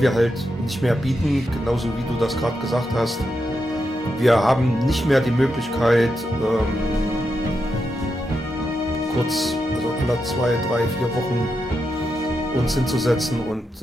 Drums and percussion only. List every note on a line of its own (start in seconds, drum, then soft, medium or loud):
0.59 taiko high medium
0.89 taiko mid medium
1.18 taiko low medium
1.47 taiko medium
2.90 taiko low-mid soft
3.19 taiko medium
4.61 taiko low-mid soft
4.89 taiko medium
6.30 taiko low-mid soft
6.59 taiko medium
7.45 taiko mid medium
7.73 taiko low-mid medium
8.02 taiko low medium
8.30 taiko medium
9.71 taiko low-mid soft
10.00 taiko medium
11.42 taiko low-mid medium
11.71 taiko loud
13.15 taiko low-mid soft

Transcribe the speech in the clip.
wir halt nicht mehr bieten, genauso wie du das gerade gesagt hast. Wir haben nicht mehr die Möglichkeit, ähm, kurz, also alle zwei, drei, vier Wochen uns hinzusetzen und